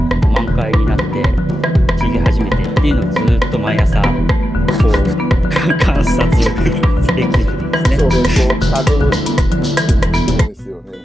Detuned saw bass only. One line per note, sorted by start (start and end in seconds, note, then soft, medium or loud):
0.11 0.19 E1 medium
0.49 0.57 E1 loud
0.88 0.95 B1 medium
1.24 1.33 E1 medium
1.75 2.07 E1 loud
2.15 2.22 E1 medium
2.51 2.60 E1 loud
2.90 2.98 B1 loud
3.28 3.37 E1 medium
3.79 4.10 E1 loud
4.18 4.26 E1 medium
4.55 4.64 E1 loud
4.94 5.02 B1 medium
5.31 5.40 E1 medium
5.82 6.13 E1 loud
6.21 6.28 E1 medium
6.58 6.67 E1 loud
6.97 7.05 B1 medium
7.34 7.43 E1 medium
7.85 8.17 E1 loud
8.25 8.32 E1 medium
8.61 8.70 E1 loud
9.01 9.08 B1 medium
9.38 9.47 E1 loud
9.89 10.20 E1 loud
10.28 10.35 E1 medium